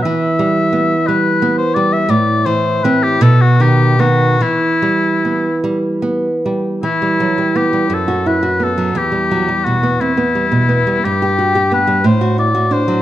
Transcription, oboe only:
X:1
M:6/8
L:1/16
Q:3/8=57
K:Em
V:1 name="Oboe"
e6 B3 c d e | d2 c2 B G A F G2 F2 | E6 z6 | E4 G2 A2 B2 A2 |
G4 F2 E6 | G4 B2 c2 d2 c2 |]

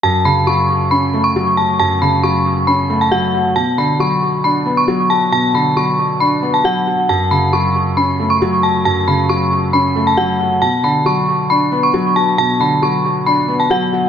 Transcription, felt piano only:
X:1
M:4/4
L:1/8
Q:1/4=136
K:F#m
V:1 name="Felt piano" clef=bass
F,, C, F,2 C A, F,2 | F,, C, F,2 C A, F,2 | B,, D, F,2 D B, F,2 | B,, D, F,2 D B, F,2 |
F,, C, F,2 C A, F,2 | F,, C, F,2 C A, F,2 | B,, D, F,2 D B, F,2 | B,, D, F,2 D B, F,2 |]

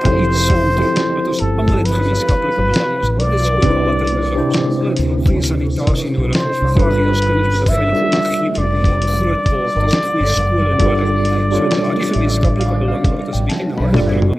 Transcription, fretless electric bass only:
X:1
M:4/4
L:1/16
Q:"Swing 16ths" 1/4=67
K:Gmix
V:1 name="Fretless electric bass" clef=bass
F,,,4 z2 G,,,4 z G,,, z A,,, B,,,2 | C,,4 z2 D,,4 z B,,, z C,, G,,,2- | G,,,4 z2 F,,,4 z G,,, z G,,, ^F,,,2 | G,,,4 z2 A,,,4 z A,,, z B,,, ^F,,,2 |]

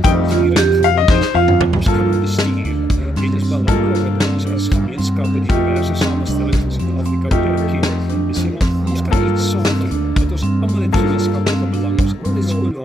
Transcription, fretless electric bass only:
X:1
M:7/8
L:1/16
Q:1/4=116
K:Gm
V:1 name="Fretless electric bass" clef=bass
F,,8 F,, z F,,4 | G,,6 D,,2 D,,2 G,,4 | G,,8 G,, z G,,4 | F,,6 C,,2 C,,2 F,,4 |
F,,8 F,, z F,,4 | G,,6 D,,2 D,,2 G,,4 | G,,8 G,, z G,,4 |]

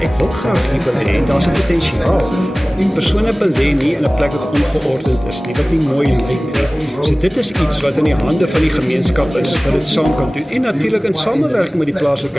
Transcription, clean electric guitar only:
X:1
M:4/4
L:1/16
Q:"Swing 16ths" 1/4=120
K:G#dor
V:1 name="Clean electric guitar"
[F,B,DG]2 [F,B,DG] [B,DG] [F,B,DG]2 [F,B,DG] [B,DG] [F,A,CE] [A,CE]2 [A,CE] [F,A,CE]2 [F,A,CE] [A,CE] | z16 | z16 | z16 |
z16 | z16 |]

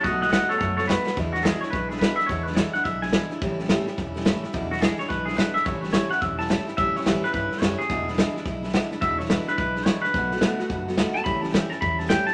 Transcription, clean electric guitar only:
X:1
M:4/4
L:1/8
Q:"Swing" 1/4=214
K:Emix
V:1 name="Clean electric guitar"
[^df] [df] [df] [Ac] [Ac] [Ac] B2 | z F G c B G B e | c B c f e g2 z | z8 |
z F G c B G B e | c B c f e a2 z | e c B B B2 c G- | G4- G z3 |
e c B B B2 c B- | B4- B z2 a | b a =g a b a g a |]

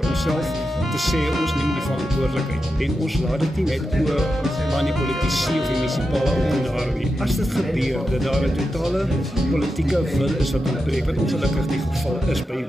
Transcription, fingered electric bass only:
X:1
M:4/4
L:1/16
Q:1/4=116
K:Ebmix
V:1 name="Fingered electric bass" clef=bass
E,,2 z B,,,3 G,, z D,,2 z E,,2 z G,, z | C,2 z E,,3 A,,2 E,3 E,,2 z D,, z | A,,,2 z E,,3 C,, z G,,,2 z A,,,2 z C,, z | F,,2 z A,,,3 C,,2 A,,3 A,,,2 z G,,, z |
E,,2 z B,,,3 G,, z D,,2 z E,,2 z G,, z | C,2 z E,,3 A,,2 E,3 E,,2 z D,, z |]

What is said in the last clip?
om self te sê ons neem die verantwoordelikheid en ons laat dit nie net oor aan die politici of die munisipale amptenare nie. As dit gebeur dat daar 'n totale politieke wil is wat ontbreek, wat ongelukkig die geval is by